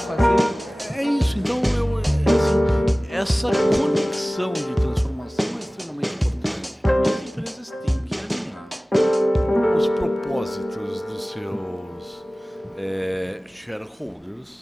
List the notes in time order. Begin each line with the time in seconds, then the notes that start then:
Already playing: G3 A#3 A#4, downlifter
0.18 G3 A#3, kick
0.23 A#4
0.38 snare, closed hi-hat
0.60 closed hi-hat
0.80 closed hi-hat
1.21 kick, closed hi-hat
1.45 snare
1.63 G1, snare, closed hi-hat
2.04 D2, closed hi-hat
2.26 G3 A#3, snare
2.31 A4
2.47 closed hi-hat
2.69 kick
2.88 kick, closed hi-hat
3.29 kick, closed hi-hat
3.49 G3, snare
3.54 C4
3.58 A4
3.72 snare, closed hi-hat
3.95 snare
4.13 closed hi-hat
4.55 closed hi-hat
4.77 kick
4.97 kick, closed hi-hat
5.39 snare, closed hi-hat
5.61 closed hi-hat
5.80 closed hi-hat
6.03 snare
6.21 kick, closed hi-hat
6.44 snare
6.64 closed hi-hat
6.84 G3 C4, kick
6.89 C5
7.05 snare, closed hi-hat
7.26 closed hi-hat
7.46 closed hi-hat
7.88 kick, closed hi-hat
8.11 snare
8.30 snare, closed hi-hat
8.71 closed hi-hat
8.92 G3 C4, snare
8.96 A4
9.13 closed hi-hat
9.35 kick
9.48 G3
9.56 A#3
9.63 A4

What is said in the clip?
fazer. É isso. Então, eu, assim, essa conexão de transformação é extremamente importante. E as empresas têm que alinhar os propósitos dos seus eh, shareholders,